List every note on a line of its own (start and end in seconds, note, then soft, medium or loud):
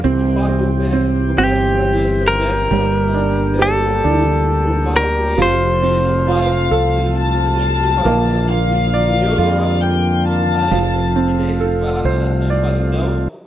0.04 1.34 C2 loud
0.04 2.68 E3 medium
0.04 2.68 G3 medium
0.04 0.47 C4 medium
0.04 2.68 C4 medium
0.04 5.34 G4 medium
0.49 0.91 C4 medium
0.93 1.36 C4 medium
1.38 2.67 G1 medium
1.38 2.67 C4 medium
1.38 2.30 G4 medium
2.28 3.62 A#4 medium
2.71 4.01 G1 loud
2.71 5.35 D3 medium
2.71 5.34 G3 medium
2.71 5.35 G3 medium
2.71 5.36 A#3 medium
3.14 4.03 D4 medium
3.59 5.33 G4 medium
3.59 4.96 A4 medium
4.04 5.34 D2 medium
4.04 5.34 D4 medium
4.96 5.41 A#4 loud
5.38 6.67 F1 loud
5.38 8.02 C3 medium
5.38 8.01 F3 medium
5.38 10.68 F3 medium
5.38 8.02 A3 medium
5.38 8.02 F4 medium
5.42 7.58 C5 loud
5.82 7.56 C4 medium
6.27 8.01 F4 medium
6.27 7.12 F5 loud
6.71 8.01 C2 medium
6.71 8.01 A4 medium
7.16 8.50 A5 loud
8.04 9.34 A#1 loud
8.04 10.69 D3 medium
8.04 10.69 A#3 medium
8.04 10.68 A#3 medium
8.04 13.29 F4 medium
8.49 9.37 F4 medium
8.49 9.83 F5 loud
8.94 10.68 D5 medium
9.38 10.68 F2 medium
9.38 10.68 F4 medium
9.83 10.27 G5 medium
10.28 11.57 A5 loud
10.71 12.01 F1 loud
10.71 13.29 C3 medium
10.71 13.29 F3 medium
10.71 13.29 A3 medium
11.16 12.90 C4 medium
11.60 13.29 A4 medium
12.05 13.29 C2 medium
12.05 13.29 C5 medium
12.50 13.29 D5 medium